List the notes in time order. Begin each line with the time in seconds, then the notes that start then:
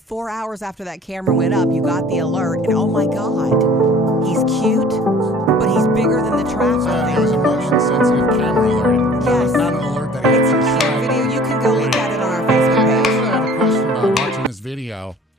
1.27 A2 C3 E3 A3 C4 E4 A4 C5
1.42 C5
1.55 E4 A4 E5
1.70 E5
1.84 D4 A4 D5
1.98 A5
2.12 C4 A4 C5
2.26 C6
2.40 A4
2.54 C5
2.68 A3 A4
2.96 D4 A4 D5
3.10 A5
3.24 A4
3.51 C3 A3 C4 E4 A4 C5
3.66 C5
3.80 A3 A4
3.94 E5
4.08 A3 A4
4.22 A5
4.36 C4 A4 C5
4.50 C6
4.64 A3 A4
4.78 C5
4.92 A4
5.06 G3 G4
5.20 A4
5.34 A5
5.47 D2 B2 D3 F#3 B3 F#4 D5
5.76 A3 A4 D5
5.90 F#5
6.04 E4 D5 E5
6.18 A5
6.32 D4 D5
6.46 B5
6.60 B3 B4 D5
6.74 D6
6.88 D5
7.02 F#5
7.16 A3 A4 D5
7.44 D4 D5
7.58 B5
7.72 D3 B3 F#4 D5
8.00 B3 B4 D5
8.14 F#5
8.28 A3 A4 D5
8.42 A5
8.56 A3 A4 D5
8.70 B5
8.84 B3 B4 D5
8.98 D6
9.12 D5
9.26 B3 B4 F#5
9.40 D5
9.54 D4 D5
9.68 D5
9.82 B5
9.96 D5
10.24 C3 A3 C4 E4 C5
10.39 E5
10.53 E4 C5 E5
10.66 A5
10.81 D4 C5 D5, finger snap
10.95 C6
11.09 C4 C5
11.23 C7
11.37 C5
11.51 E5
11.65 A3 A4 C5
11.93 D4 C5 D5, finger snap
12.07 C6
12.21 C5
12.48 C3 A3 C4 E4 C5
12.63 E5
12.77 A3 A4 C5
12.91 A5
13.05 A3 A4 C5, finger snap
13.19 C6
13.33 C4 C5
13.47 C7
13.61 A3 A4 C5
13.75 E5
13.89 C5
14.03 G3 G4
14.17 C5, finger snap
14.31 C6